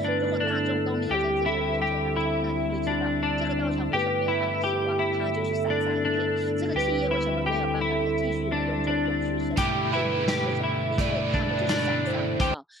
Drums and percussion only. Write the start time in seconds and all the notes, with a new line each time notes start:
9.57 kick, closed hi-hat
10.28 snare, closed hi-hat
10.98 kick, closed hi-hat
11.34 kick
11.69 snare, closed hi-hat
12.40 kick, closed hi-hat